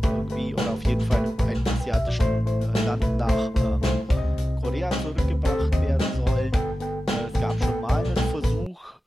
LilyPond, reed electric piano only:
<<
  \new Staff \with { instrumentName = "Reed electric piano" } { \time 4/4 \key g \major \tempo 4 = 111 << { r2. r16 <b' g''>16 <g' e''>16 <fis' d''>16~ | <fis' d''>16 r2. r8. | r1 | r1 | } \\ { <a g' b'>8 <a g' b'>8 <a g' b'>8 <a g' b'>8 <a g' b'>8 <a g' b'>8 r4 | <a e' c''>8 <a e' c''>8 <a e' a'>8 <a e' b'>8 <a e' c''>8 <a e' c''>8 <a e' c''>8 <c' g' d'' ees''>8~ | <c' g' d'' ees''>8 <c' g' b'>8 <c' g' ees''>8 <c' g' b'>8 <c' g' a'>8 <c' g' ees''>8 <c' g' ees''>8 <c' g' c''>8 | <b a' g''>8 <b a' g''>8 <b a' g''>8 <b a' g''>8 <b a' g''>8 <b a' d''>8 <b a' g''>8 <b a' b'>8 | } >> }
  \new Staff \with { instrumentName = "Reed electric piano" } { \clef bass \time 4/4 \key g \major g,4. r2 r8 | a,4. r2 c8~ | c4 r2. | g,4. r2 r8 | }
>>